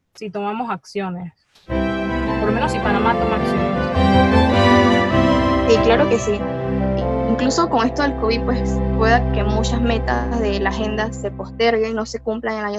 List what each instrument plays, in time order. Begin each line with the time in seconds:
1.69 double bass section C2, bassoon E3, cello section G3, french horn section G3 E4, violin section C4 E4 G5, clarinet G4, oboe C5, viola section E5, flute section G5
1.89 double bass section C2, violin section G3 C4
2.07 double bass section C2, violin section G3 B5, cello section B3, clarinet B4, flute section B5
2.26 double bass section C2, cello section A3, violin section C4 E4 A5, clarinet A4, viola section C5, flute section A5
2.45 double bass section C2, violin section G3 C4
2.63 double bass section C2, violin section G3 G5, cello section G3, clarinet G4, flute section G5
2.82 double bass section D2, cello section F3, bassoon F3, french horn section G3 B3, violin section B3 G4 F5, clarinet F4, viola section A4, oboe D5, flute section F5
3.01 double bass section D2, violin section G3 F4
3.20 double bass section D2, violin section G3 D4
3.38 double bass section D2, bassoon A3, violin section B3 G4 G5, viola section G4
3.49 violin section F5
3.56 double bass section D2, violin section G3 F4 E5, bassoon G3, viola section A4
3.66 violin section F5
3.75 double bass section D2, bassoon F3, violin section G3 D4, viola section B4
3.93 double bass section E2, bassoon E3, cello section G3, french horn section G3 C4, violin section C4 G4 G5, clarinet G4, viola section C5, oboe C5, flute section G5
4.13 double bass section E2, violin section G3 E4
4.31 double bass section E2, violin section G3 C4 A5, cello section A3, clarinet A4, flute section A5
4.50 double bass section G2, french horn section G3 F4, bassoon G3, cello section B3, violin section F4 G4 B5, clarinet B4, oboe D5, viola section D5, flute section B5
4.70 double bass section G2, violin section D4 F4
4.90 double bass section G2, violin section B3 D4 B5, cello section B3, clarinet B4, flute section B5
5.10 double bass section C2, french horn section G3 E4, bassoon G3, cello section C4, violin section E4 G4 C6, clarinet C5, oboe E5, viola section E5, flute section C6
5.31 double bass section C2, violin section C4 E4
5.53 double bass section C2, violin section G3 C4
5.74 double bass section C2, violin section E4 G4, viola section E5
5.95 double bass section C2, violin section C4 E4, viola section D5
6.17 double bass section C2, violin section G3 C4, viola section E5
6.38 double bass section C2, cello section C2, bassoon E3, french horn section C4 G4, viola section C4, violin section G4 C5
6.80 bassoon G3
7.01 bassoon F3, viola section A3, french horn section A4, violin section A4 C5
7.46 bassoon E3
7.69 double bass section C2, cello section C2, bassoon E3, french horn section C4 G4, viola section C4, violin section G4 C5